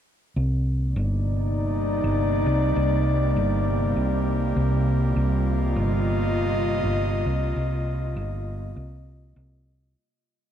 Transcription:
0.36 C2 C3
0.48 A#3
0.64 G3
0.81 D#4 D5
0.96 G1
2.04 G1
2.46 C2
2.76 C2
3.36 G1
3.96 C2
4.56 C2
4.78 F4
5.16 C2
5.32 D#5
5.76 G1
6.83 G1
7.26 C2
7.56 C2
8.16 G1
8.76 C2
9.36 C2

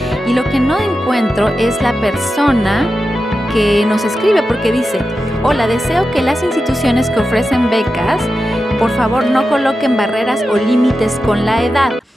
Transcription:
Already playing: B2 B3 D#4 F#4 C#5 D#5
0.11 F#1 B3 E4 F#4 C#5
0.45 F#1 B3 E4 F#4 D#5
0.78 F#2 B3 E4 F#4 G#4
1.11 B3 E4 F#4 C#5 E5
1.29 F#1
1.45 F#1 B3 E4 F#4 G#4 E5
1.79 C#2 B3 E4 F#4 C#5
2.13 F#2 B3 E4 F#4 B4 C#5
2.46 F#1 B3 E4 F#4 C#5
2.64 G#1
2.80 A1 A2 A3 E4 G#4 A4 C#5
3.14 A3 E4 G#4 B4 C#5
3.31 B1
3.48 A1 A3 E4 G#4 C#5
3.81 A3 E4 G#4 B4 D#5
4.15 A3 E4 G#4 A4 C#5
4.49 A1 A3 E4 G#4 C#5
4.82 A3 E4 G#4 B4
4.97 A1 B4
5.16 E1 A3 E4 G#4 C#5
5.33 D#1
5.49 E1 E3 B3 E4 G#4 B4 D#5
5.83 E1 B3 E4 G#4 D#5
6.17 E2 B3 E4 G#4 D#5
6.51 B3 E4 G#4 D#5 E5
6.68 E1
6.84 E1 B3 E4 G#4 D#5 E5
7.19 B1 B3 E4 G#4 C#5 D#5
7.51 E2 B3 E4 G#4 B4 D#5
7.85 G#1 B3 E4 G#4 D#5
8.03 G#1
8.19 A1 A2 A3 E4 G#4 A4 C#5
8.53 A3 E4 G#4 B4
8.70 C#2
8.87 B1 A3 E4 G#4 C#5
9.20 A3 E4 G#4 C#5 D#5
9.54 A3 E4 G#4 C#5 E5
9.88 A3 E4 G#4 D#5
10.21 A3 E4 G#4 C#5
10.55 A3 E4 G#4 C#5
10.89 E1 E3 B3 C#4 E4 G#4 C#5
11.23 E1 B3 C#4 E4 G#4 C#5
11.57 E2 B3 C#4 E4 G#4 E5
11.90 B3 C#4 E4 G#4 B4 C#5

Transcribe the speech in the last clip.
y lo que no encuentro es la persona que nos escribe porque dice, Hola, deseo que las instituciones que ofrecen becas, por favor, no coloquen barreras o límites con la edad.